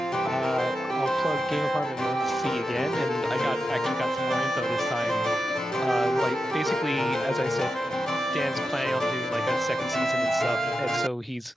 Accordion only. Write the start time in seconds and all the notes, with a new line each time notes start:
Already playing: F4
0.12 G4
0.27 A4
0.43 A#4
0.58 C5
0.74 A4
0.89 G4
1.04 C5
1.85 A4
1.99 G4
2.14 G4
2.46 A#4
2.62 A4
2.77 G4
2.92 A#4
3.08 A4
3.23 A#4
3.39 C5
3.53 A#4
3.68 A#4
3.84 D5
3.94 D5
4.00 C5
4.16 C5
4.30 D5
4.62 C5
4.78 D5
4.94 D5
5.09 C5
5.25 D5
5.55 A4
5.72 G4
5.87 G4
6.18 A#4
6.34 A4
6.51 G4
6.66 A#4
6.82 A4
6.98 A#4
7.14 C5
7.30 A#4
7.44 A#4
7.58 D5
7.74 C5
7.90 C5
8.06 D5
8.37 C5
8.53 D5
8.68 D5
8.84 C5
8.99 D5
9.32 D5
9.47 C5
9.79 D5
9.93 E5
10.40 F5
10.86 F5